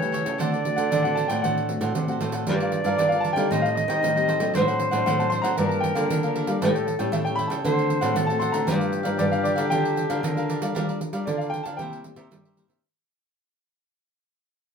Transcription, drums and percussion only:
0.02 pandeiro soft
0.14 pandeiro medium
0.26 pandeiro medium
0.40 pandeiro medium
0.54 pandeiro soft
0.65 pandeiro medium
0.78 pandeiro medium
0.92 pandeiro medium
1.05 pandeiro soft
1.17 pandeiro medium
1.30 pandeiro medium
1.44 pandeiro medium
1.57 pandeiro soft
1.69 pandeiro medium
1.81 pandeiro medium
1.95 pandeiro medium
2.08 pandeiro soft
2.21 pandeiro medium
2.32 pandeiro medium
2.47 pandeiro medium
2.60 pandeiro soft
2.72 pandeiro medium
2.85 pandeiro medium
2.99 pandeiro medium
3.12 pandeiro soft
3.24 pandeiro medium
3.37 pandeiro medium
3.52 pandeiro medium
3.66 pandeiro soft
3.77 pandeiro medium
3.90 pandeiro medium
4.04 pandeiro medium
4.17 pandeiro soft
4.29 pandeiro medium
4.40 pandeiro medium
4.55 pandeiro medium
4.68 pandeiro soft
4.80 pandeiro medium
4.93 pandeiro medium
5.07 pandeiro medium
5.20 pandeiro soft
5.32 pandeiro medium
5.44 pandeiro medium
5.58 pandeiro medium
5.71 pandeiro soft
5.84 pandeiro medium
5.96 pandeiro medium
6.10 pandeiro medium
6.23 pandeiro soft
6.36 pandeiro medium
6.47 pandeiro medium
6.62 pandeiro medium
6.76 pandeiro soft
6.88 pandeiro medium
7.00 pandeiro medium
7.13 pandeiro medium
7.27 pandeiro soft
7.39 pandeiro medium
7.51 pandeiro medium
7.65 pandeiro medium
7.79 pandeiro soft
7.90 pandeiro medium
8.02 pandeiro medium
8.16 pandeiro medium
8.30 pandeiro soft
8.42 pandeiro medium
8.54 pandeiro medium
8.68 pandeiro medium
8.81 pandeiro soft
8.93 pandeiro medium
9.05 pandeiro medium
9.19 pandeiro medium
9.33 pandeiro soft
9.45 pandeiro medium
9.58 pandeiro medium
9.72 pandeiro medium
9.85 pandeiro soft
9.97 pandeiro medium
10.10 pandeiro medium
10.24 pandeiro medium
10.37 pandeiro soft
10.50 pandeiro medium
10.62 pandeiro medium
10.76 pandeiro medium
10.89 pandeiro soft
11.01 pandeiro medium
11.13 pandeiro medium
11.27 pandeiro medium
11.41 pandeiro soft
11.54 pandeiro medium
11.65 pandeiro medium
11.79 pandeiro medium
11.93 pandeiro soft
12.04 pandeiro medium
12.16 pandeiro medium
12.32 pandeiro medium
12.45 pandeiro soft
12.57 pandeiro medium
12.70 pandeiro medium

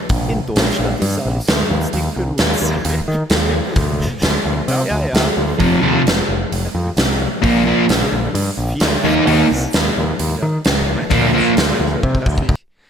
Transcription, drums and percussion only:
0.09 kick medium
0.09 open hi-hat medium
0.56 snare loud
0.56 open hi-hat medium
1.02 open hi-hat medium
1.47 snare loud
1.47 open hi-hat soft
1.93 open hi-hat soft
2.38 snare loud
2.38 open hi-hat soft
2.85 open hi-hat medium
3.30 snare loud
3.30 open hi-hat soft
3.76 kick medium
3.76 open hi-hat soft
4.22 snare medium
4.22 open hi-hat medium
4.68 open hi-hat medium
5.15 snare loud
5.15 open hi-hat medium
5.60 kick medium
5.60 open hi-hat soft
6.07 snare loud
6.07 open hi-hat medium
6.52 open hi-hat soft
6.97 snare loud
6.97 open hi-hat soft
7.44 kick medium
7.44 open hi-hat soft
7.89 snare medium
7.89 open hi-hat medium
8.35 open hi-hat medium
8.80 snare loud
8.80 open hi-hat medium
9.27 open hi-hat soft
9.73 snare loud
9.73 open hi-hat soft
10.19 open hi-hat medium
10.65 snare loud
10.65 open hi-hat soft
11.11 kick loud
11.11 open hi-hat soft
11.57 snare loud
11.57 open hi-hat soft
12.03 kick medium
12.15 kick medium
12.26 kick medium
12.38 kick medium
12.49 kick medium

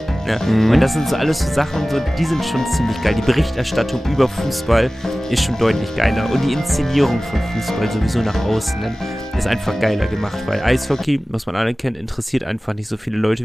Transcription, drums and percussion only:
0.08 bombo low medium
0.08 cowbell medium
0.08 high conga soft
0.08 low conga medium
0.08 long guiro medium
0.41 bombo rim medium
0.41 cowbell medium
0.41 high conga medium
0.41 short guiro medium
0.58 short guiro medium
0.74 bombo low medium
0.74 cowbell loud
0.74 high conga soft
0.74 long guiro medium
1.06 bombo rim medium
1.06 cowbell medium
1.06 high conga medium
1.06 short guiro medium
1.25 short guiro medium
1.39 bombo low medium
1.39 cowbell medium
1.39 high conga soft
1.39 low conga medium
1.39 long guiro medium
1.73 bombo rim medium
1.73 cowbell medium
1.73 high conga medium
1.73 low timbale medium
1.73 short guiro medium
1.90 short guiro medium
2.06 bombo low medium
2.06 cowbell loud
2.06 long guiro medium
2.39 bombo rim medium
2.39 cowbell medium
2.39 high conga medium
2.39 short guiro medium
2.56 high timbale loud
2.56 short guiro medium
2.72 bombo low medium
2.72 cowbell medium
2.72 high conga soft
2.72 low conga medium
2.72 long guiro medium
2.88 bombo rim medium
2.88 high timbale medium
3.05 bombo low medium
3.05 bombo rim medium
3.05 cowbell medium
3.05 high conga medium
3.05 low conga medium
3.05 short guiro medium
3.22 low timbale medium
3.22 short guiro medium
3.39 bombo low medium
3.39 cowbell loud
3.39 high conga soft
3.72 bombo rim medium
3.72 cowbell medium
3.72 high conga medium
3.72 short guiro medium
3.88 short guiro medium
4.05 bombo low medium
4.05 cowbell medium
4.05 high conga soft
4.05 low conga medium
4.05 long guiro medium
4.21 bombo rim medium
4.38 bombo rim medium
4.38 cowbell medium
4.38 high conga medium
4.38 low timbale medium
4.38 short guiro medium
4.54 short guiro medium
4.71 bombo low medium
4.71 cowbell loud
4.71 high conga soft
4.71 low conga medium
4.71 long guiro medium
5.04 bombo rim medium
5.04 cowbell medium
5.04 high conga medium
5.04 short guiro medium
5.21 short guiro medium
5.36 bombo low medium
5.36 cowbell medium
5.36 high conga soft
5.36 low conga medium
5.36 long guiro medium
5.54 bombo rim medium
5.70 bombo rim medium
5.70 cowbell medium
5.70 high conga medium
5.70 low conga medium
5.70 short guiro medium
5.87 short guiro medium
6.03 bombo low medium
6.03 cowbell loud
6.03 high conga soft
6.03 long guiro medium
6.36 bombo rim medium
6.36 cowbell medium
6.36 high conga medium
6.36 short guiro medium
6.52 short guiro medium
6.69 bombo low medium
6.69 cowbell medium
6.69 high conga soft
6.69 low conga medium
6.69 long guiro medium
7.02 bombo rim medium
7.02 cowbell medium
7.02 high conga medium
7.02 short guiro medium
7.19 short guiro medium
7.35 bombo low medium
7.35 cowbell loud
7.35 high conga soft
7.35 long guiro medium
7.68 bombo rim medium
7.68 cowbell medium
7.68 high conga medium
7.68 high timbale medium
7.68 short guiro medium
7.85 high timbale medium
7.85 short guiro medium
8.01 bombo low medium
8.01 cowbell medium
8.01 high conga soft
8.01 low conga medium
8.01 long guiro medium
8.18 bombo rim medium
8.18 low timbale medium
8.34 bombo low medium
8.34 bombo rim medium
8.34 cowbell medium
8.34 high conga medium
8.34 low timbale loud
8.34 short guiro medium
8.50 low timbale medium
8.50 short guiro medium
8.67 bombo low medium
8.67 high conga soft
8.67 long guiro medium
9.00 bombo rim medium
9.00 high conga medium
9.00 short guiro medium
9.17 short guiro medium
9.33 bombo low medium
9.33 high conga soft
9.33 long guiro medium
9.66 bombo rim medium
9.66 high conga medium
9.66 short guiro medium
9.84 short guiro medium
10.00 bombo low medium
10.00 high conga soft
10.00 long guiro medium
10.33 bombo rim medium
10.33 high conga medium
10.33 short guiro medium
10.50 short guiro medium
10.66 bombo low medium
10.66 high conga soft
10.66 long guiro medium
10.82 bombo rim medium
10.99 bombo rim medium
10.99 high conga medium
10.99 short guiro medium

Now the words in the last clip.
Ne? Mhm. Und das sind so alles so Sachen, so, die sind schon ziemlich geil. Die Berichterstattung über Fußball ist schon deutlich geiler. Und die Inszenierung von Fußball sowieso nach außen ne, ist einfach geiler gemacht, weil Eishockey, muss man anerkennen, interessiert einfach nicht so viele Leute,